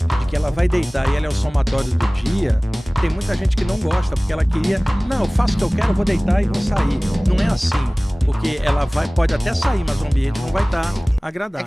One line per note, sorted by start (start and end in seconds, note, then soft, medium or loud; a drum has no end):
0.00 0.06 E2 medium
0.00 0.08 E2 medium
0.00 closed hi-hat soft
0.11 0.26 G2 medium
0.11 kick loud
0.11 clap loud
0.11 closed hi-hat medium
0.24 0.54 E1 medium
0.24 0.30 E2 medium
0.24 closed hi-hat soft
0.35 0.49 G2 medium
0.35 kick medium
0.35 open hi-hat loud
0.48 0.54 E3 loud
0.48 closed hi-hat soft
0.59 0.63 E2 loud
0.59 0.68 E2 medium
0.59 kick loud
0.59 closed hi-hat medium
0.71 0.84 A2 medium
0.71 clap soft
0.71 closed hi-hat soft
0.83 0.90 B2 loud
0.83 open hi-hat loud
0.96 1.25 E1 loud
0.96 1.02 E2 medium
0.96 closed hi-hat medium
1.06 1.21 G2 medium
1.06 kick loud
1.06 clap loud
1.06 closed hi-hat medium
1.19 1.26 E2 medium
1.19 closed hi-hat soft
1.31 1.48 B1 medium
1.31 1.45 G2 medium
1.31 open hi-hat loud
1.43 1.49 E3 loud
1.43 closed hi-hat soft
1.54 1.85 E1 loud
1.54 1.59 E2 loud
1.54 kick loud
1.54 closed hi-hat medium
1.67 1.80 A2 medium
1.67 snare medium
1.67 closed hi-hat soft
1.78 1.85 B2 loud
1.78 open hi-hat loud
1.91 1.97 E2 medium
1.91 1.99 E2 medium
1.91 closed hi-hat soft
2.02 2.16 G2 medium
2.02 kick loud
2.02 clap loud
2.02 closed hi-hat medium
2.15 2.44 E1 medium
2.15 2.21 E2 medium
2.15 closed hi-hat soft
2.26 2.40 G2 medium
2.26 snare medium
2.26 open hi-hat loud
2.38 2.48 E2 medium
2.38 closed hi-hat medium
2.50 2.59 E2 medium
2.50 2.54 E2 loud
2.50 kick loud
2.50 closed hi-hat medium
2.62 2.75 A2 medium
2.62 closed hi-hat soft
2.74 2.80 B2 loud
2.74 snare medium
2.74 open hi-hat loud
2.86 3.16 E1 loud
2.86 2.92 E2 medium
2.86 closed hi-hat medium
2.97 3.12 G2 medium
2.97 kick loud
2.97 clap loud
2.97 closed hi-hat medium
3.10 3.16 E2 medium
3.10 snare soft
3.10 closed hi-hat soft
3.21 3.38 D1 medium
3.21 3.35 G2 medium
3.21 open hi-hat loud
3.34 3.43 E2 loud
3.34 snare soft
3.34 closed hi-hat soft
3.45 3.75 E1 loud
3.45 3.49 E2 loud
3.45 kick loud
3.45 closed hi-hat medium
3.58 3.70 A2 medium
3.58 snare medium
3.58 closed hi-hat soft
3.69 3.76 B2 loud
3.69 open hi-hat loud
3.81 3.87 E2 medium
3.81 3.89 E2 medium
3.81 closed hi-hat medium
3.92 4.07 G2 medium
3.92 kick loud
3.92 clap loud
3.92 closed hi-hat medium
4.05 4.35 E1 medium
4.05 4.11 E2 medium
4.05 closed hi-hat soft
4.16 4.30 G2 medium
4.16 kick medium
4.16 open hi-hat loud
4.29 4.38 E2 medium
4.29 closed hi-hat medium
4.40 4.44 E2 loud
4.40 4.49 E2 medium
4.40 kick loud
4.40 closed hi-hat medium
4.52 4.65 A2 medium
4.52 clap soft
4.52 closed hi-hat soft
4.64 4.71 B2 loud
4.64 snare medium
4.64 open hi-hat medium
4.76 5.06 E1 medium
4.76 4.83 E2 medium
4.76 closed hi-hat medium
4.87 5.02 G2 medium
4.87 kick loud
4.87 clap loud
4.87 closed hi-hat medium
5.00 5.06 E2 medium
5.00 snare soft
5.00 closed hi-hat soft
5.11 5.29 D1 medium
5.11 5.25 G2 medium
5.11 open hi-hat loud
5.24 5.33 E2 loud
5.24 snare soft
5.24 closed hi-hat medium
5.35 5.66 E1 loud
5.35 5.39 E2 loud
5.35 kick loud
5.35 closed hi-hat medium
5.48 5.61 A2 medium
5.48 snare medium
5.48 closed hi-hat soft
5.59 5.66 B2 loud
5.59 open hi-hat loud
5.72 5.80 E2 medium
5.72 5.78 E2 medium
5.72 closed hi-hat medium
5.83 5.97 G2 medium
5.83 kick loud
5.83 clap loud
5.83 closed hi-hat medium
5.95 6.25 E1 medium
5.95 6.02 E2 medium
5.95 closed hi-hat soft
6.07 6.21 G2 medium
6.07 snare medium
6.07 open hi-hat medium
6.19 6.29 E2 medium
6.19 closed hi-hat medium
6.31 6.40 E2 medium
6.31 kick loud
6.31 closed hi-hat medium
6.43 6.56 A2 medium
6.43 closed hi-hat soft
6.54 6.61 B2 loud
6.54 snare medium
6.54 open hi-hat medium
6.67 6.97 E1 medium
6.67 6.73 E2 medium
6.67 closed hi-hat medium
6.78 6.92 G2 medium
6.78 kick loud
6.78 clap loud
6.78 closed hi-hat medium
6.91 6.97 E2 medium
6.91 snare soft
6.91 closed hi-hat soft
7.02 7.19 D1 medium
7.02 7.16 G2 medium
7.02 open hi-hat loud
7.14 7.24 E2 loud
7.14 snare soft
7.14 closed hi-hat medium
7.26 7.56 E1 loud
7.26 7.30 E2 loud
7.26 kick loud
7.26 closed hi-hat medium
7.38 7.51 A2 medium
7.38 snare medium
7.38 closed hi-hat soft
7.49 7.57 B2 loud
7.49 open hi-hat medium
7.62 7.70 E2 medium
7.62 7.68 E2 medium
7.62 closed hi-hat medium
7.73 7.88 G2 medium
7.73 kick loud
7.73 clap loud
7.73 closed hi-hat medium
7.86 8.16 E1 medium
7.86 7.92 E2 medium
7.86 closed hi-hat soft
7.97 8.11 G2 medium
7.97 kick medium
7.97 open hi-hat medium
8.10 8.19 E2 loud
8.10 closed hi-hat medium
8.21 8.30 E2 medium
8.21 8.25 E2 loud
8.21 kick loud
8.21 closed hi-hat medium
8.33 8.47 A2 medium
8.33 clap soft
8.33 closed hi-hat soft
8.45 8.52 B2 loud
8.45 snare medium
8.45 open hi-hat loud
8.57 8.87 E1 loud
8.57 8.64 E2 medium
8.57 closed hi-hat medium
8.68 8.83 G2 medium
8.68 kick loud
8.68 clap loud
8.68 closed hi-hat medium
8.81 8.88 E2 medium
8.81 snare soft
8.81 closed hi-hat soft
8.92 9.01 B1 medium
8.92 9.07 G2 medium
8.92 open hi-hat loud
9.05 9.14 E2 loud
9.05 snare soft
9.05 closed hi-hat medium
9.16 9.47 E1 loud
9.16 9.21 E2 loud
9.16 kick loud
9.16 closed hi-hat medium
9.29 9.42 A2 medium
9.29 snare medium
9.29 closed hi-hat soft
9.40 9.54 B2 loud
9.40 open hi-hat loud
9.53 9.61 E2 medium
9.53 9.62 E2 loud
9.53 closed hi-hat medium
9.64 9.78 G2 medium
9.64 kick loud
9.64 clap loud
9.64 closed hi-hat medium
9.76 10.06 E1 medium
9.76 9.83 E2 medium
9.76 closed hi-hat soft
9.88 10.02 G2 medium
9.88 snare medium
9.88 open hi-hat loud
10.00 10.10 E2 loud
10.00 closed hi-hat medium
10.11 10.16 E2 loud
10.11 10.21 E2 medium
10.11 kick loud
10.11 closed hi-hat medium
10.24 10.37 A2 medium
10.24 closed hi-hat soft
10.35 10.49 B2 loud
10.35 snare medium
10.35 open hi-hat loud
10.48 10.78 E1 medium
10.48 10.57 E2 loud
10.48 closed hi-hat medium
10.59 10.73 G2 medium
10.59 kick loud
10.59 clap loud
10.59 closed hi-hat medium
10.72 10.78 E2 medium
10.72 snare soft
10.72 closed hi-hat soft
10.83 11.00 D1 medium
10.83 10.97 G2 medium
10.83 open hi-hat loud
10.96 11.05 E2 loud
10.96 snare soft
10.96 closed hi-hat medium
11.07 11.19 E1 loud
11.07 11.11 E2 loud
11.07 kick loud
11.07 closed hi-hat medium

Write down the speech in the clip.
de que ela vai deitar e ela é o somatório do dia, tem muita gente que não gosta, porque ela queria, não, eu faço o que eu quero, eu vou deitar e vou sair. Não é assim, porque ela vai, pode até sair, mas o ambiente não vai estar É agradável.